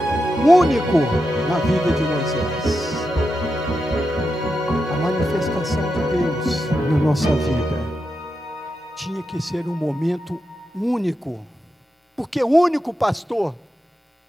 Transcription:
0.00 2.63 D#4 soft
0.00 3.12 F#4 soft
0.00 3.14 B4 soft
0.00 3.14 B4 medium
0.00 3.11 C#5 soft
0.00 3.15 C#5 medium
0.00 3.13 F#5 medium
0.00 0.57 G#5 medium
0.00 6.68 B5 soft
0.10 0.19 D#2 soft
0.10 0.19 C#3 soft
0.10 0.60 D#3 soft
0.10 5.05 F6 soft
0.36 0.44 D#2 soft
0.36 0.44 F#3 soft
0.61 0.69 D#2 medium
0.61 0.85 C#3 soft
0.61 1.11 D#3 soft
0.61 1.13 F#5 medium
0.87 0.95 D#2 soft
0.87 0.95 C#3 soft
1.12 1.20 D#2 soft
1.12 1.21 D#2 soft
1.12 1.36 C#3 soft
1.12 1.62 D#3 soft
1.12 3.14 D#5 medium
1.37 1.45 D#2 soft
1.37 1.46 C#3 soft
1.63 1.71 D#2 soft
1.63 1.72 D#2 soft
1.63 2.12 D#3 soft
1.63 1.71 F#3 soft
1.88 1.96 D#2 medium
1.88 2.12 C#3 soft
1.88 taiko medium
2.14 3.14 D#3 soft
2.39 2.48 D#2 soft
2.39 2.47 F#3 soft
2.64 2.73 D#2 medium
2.64 2.73 D#2 soft
2.64 2.88 C#3 soft
2.64 3.64 D#4 soft
2.90 2.99 D#2 soft
2.90 2.98 C#3 soft
3.15 3.23 D#2 soft
3.15 3.24 D#2 soft
3.15 3.40 C#3 soft
3.15 4.16 D#3 soft
3.15 6.99 F#4 soft
3.15 6.98 B4 soft
3.15 7.19 B4 soft
3.15 6.98 C#5 soft
3.15 7.19 C#5 medium
3.15 4.15 D#5 medium
3.15 7.19 F#5 medium
3.15 taiko medium
3.41 3.49 D#2 soft
3.41 3.50 C#3 soft
3.66 3.75 D#2 soft
3.66 3.76 F#3 soft
3.66 6.72 D#4 soft
3.91 4.00 D#2 soft
3.91 4.17 C#3 soft
3.91 taiko medium
4.17 4.25 D#2 soft
4.17 4.26 D#2 soft
4.17 4.27 C#3 soft
4.17 4.67 D#3 soft
4.17 6.72 C#5 soft
4.43 4.51 D#2 soft
4.43 4.53 F#3 soft
4.68 4.76 D#2 soft
4.68 4.93 C#3 soft
4.68 5.18 D#3 soft
4.68 7.18 C#6 soft
4.94 5.02 D#2 soft
4.94 5.02 C#3 soft
5.05 6.68 F#6 soft
5.19 5.27 D#2 soft
5.19 5.43 C#3 soft
5.19 5.70 D#3 soft
5.45 5.53 D#2 soft
5.45 5.53 C#3 soft
5.70 5.78 D#2 soft
5.70 5.79 D#2 soft
5.70 6.21 D#3 soft
5.70 5.79 F#3 soft
5.95 6.04 D#2 soft
5.95 6.19 C#3 soft
5.95 taiko medium
6.20 7.27 D#3 soft
6.20 taiko high medium
6.46 6.55 D#2 soft
6.46 6.55 F#3 soft
6.46 taiko high medium
6.71 6.80 D#2 soft
6.71 6.96 C#3 soft
6.71 10.63 D#4 soft
6.71 taiko mid medium
6.96 7.06 D#2 soft
6.96 7.06 C#3 soft
6.96 taiko low medium
7.22 7.80 D#2 medium
7.22 7.80 F#3 soft
7.22 7.80 F#4 soft
7.22 7.80 A#4 soft
7.22 7.79 D#5 medium
7.22 7.80 D#5 soft
7.22 10.76 A#5 soft
7.22 9.74 D#6 soft

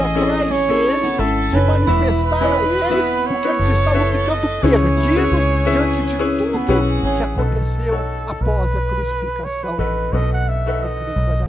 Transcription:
0.00 1.15 A1 loud
0.00 0.12 A2 medium
0.00 0.15 C#4 medium
0.00 0.15 E4 medium
0.00 0.16 G#4 medium
0.00 0.81 G#4 medium
0.00 0.16 A4 medium
0.00 0.16 C#5 medium
0.00 0.53 D#5 loud
0.00 0.81 G#5 medium
0.15 0.60 C#4 medium
0.15 0.60 E4 medium
0.15 0.60 G#4 medium
0.15 0.61 A4 medium
0.15 0.61 C#5 medium
0.50 0.68 C#4 medium
0.50 1.21 C#5 loud
0.69 1.11 C#4 medium
0.69 1.12 E4 medium
0.69 1.12 G#4 medium
0.69 1.12 A4 medium
0.69 1.12 C#5 medium
0.85 1.86 A4 medium
0.85 1.86 A5 medium
1.03 1.18 B3 medium
1.18 1.51 G#1 loud
1.18 1.78 C#4 medium
1.18 1.78 E4 medium
1.18 1.78 A4 medium
1.18 1.56 A4 loud
1.18 1.79 E5 medium
1.53 1.85 F#1 medium
1.53 1.71 C#4 medium
1.53 1.97 B4 medium
1.87 3.40 E1 loud
1.87 2.87 E3 medium
1.87 2.32 B3 medium
1.87 2.20 E4 loud
1.87 2.32 E4 medium
1.87 2.32 F#4 medium
1.87 3.56 B4 medium
1.87 2.33 B4 medium
1.87 2.33 E5 medium
1.87 3.56 B5 medium
2.24 3.28 B4 loud
2.40 2.83 B3 medium
2.40 2.56 C#4 medium
2.40 2.84 E4 medium
2.40 2.84 F#4 medium
2.40 2.84 B4 medium
2.40 2.84 D#5 medium
2.90 3.35 B3 medium
2.90 3.55 B3 medium
2.90 3.35 E4 medium
2.90 3.35 F#4 medium
2.90 3.36 B4 medium
2.90 3.36 E5 medium
3.27 4.31 C#5 loud
3.44 3.87 B3 medium
3.44 3.87 E4 medium
3.44 3.87 F#4 medium
3.44 3.87 B4 medium
3.44 3.87 C#5 medium
3.59 4.59 F#1 medium
3.59 4.61 A4 medium
3.59 4.61 A5 medium
3.93 4.53 B3 medium
3.93 4.53 E4 medium
3.93 4.53 F#4 medium
3.93 4.54 B4 medium
3.93 4.54 E5 medium
4.29 4.65 D#5 medium
4.62 5.28 C#2 loud
4.62 5.62 C#3 medium
4.62 5.07 C#4 medium
4.62 5.07 E4 medium
4.62 6.65 G#4 medium
4.62 5.08 G#4 medium
4.62 5.08 B4 medium
4.62 6.69 C#5 loud
4.62 5.08 C#5 medium
4.62 6.65 G#5 medium
4.97 5.15 E4 medium
5.16 5.58 C#4 medium
5.16 5.59 E4 medium
5.16 5.59 G#4 medium
5.16 5.59 B4 medium
5.16 5.59 C#5 medium
5.32 6.65 C#2 medium
5.65 6.10 C#4 medium
5.65 6.10 E4 medium
5.65 6.11 G#4 medium
5.65 6.11 B4 medium
5.65 6.11 E5 loud
6.00 6.19 C#4 medium
6.19 6.62 C#4 medium
6.19 6.62 E4 medium
6.19 6.62 G#4 medium
6.19 6.62 B4 medium
6.19 6.63 C#5 medium
6.54 6.68 B3 medium
6.68 7.01 B1 medium
6.68 7.28 C#4 medium
6.68 7.28 E4 medium
6.68 7.36 F#4 medium
6.68 7.29 G#4 medium
6.68 7.29 B4 medium
6.68 6.78 B4 medium
6.68 7.29 C#5 medium
6.68 7.36 F#5 medium
6.90 7.03 G#4 medium
7.03 7.35 A1 medium
7.03 7.22 C#4 medium
7.03 7.40 G#4 medium
7.37 8.37 B1 medium
7.37 8.37 B2 medium
7.37 7.82 D#4 medium
7.37 7.82 F#4 medium
7.37 7.83 A4 medium
7.37 8.43 A4 medium
7.37 7.83 B4 medium
7.91 9.06 D#4 medium
7.91 9.06 F#4 medium
7.91 9.07 A4 medium
7.91 9.07 C#5 medium
8.41 9.75 B1 medium
8.41 9.46 B4 medium
9.44 9.65 C#5 medium
9.63 9.79 B4 medium
9.78 10.11 A1 medium
9.78 10.08 D#4 medium
9.78 10.08 F#4 medium
9.78 10.09 A4 medium
9.78 10.15 B4 medium
9.78 10.09 B4 medium
10.12 11.12 B1 medium
10.12 11.13 B2 soft
10.12 10.58 D#4 medium
10.12 10.58 F#4 medium
10.12 10.58 A4 medium
10.12 10.58 B4 medium
10.12 10.32 D#5 medium
10.33 10.50 F#5 medium
10.49 10.84 E5 medium
10.66 11.39 D#4 medium
10.66 11.39 F#4 medium
10.66 11.40 A4 medium
10.66 11.40 B4 medium
10.83 11.46 D#5 medium
11.16 11.46 B1 medium

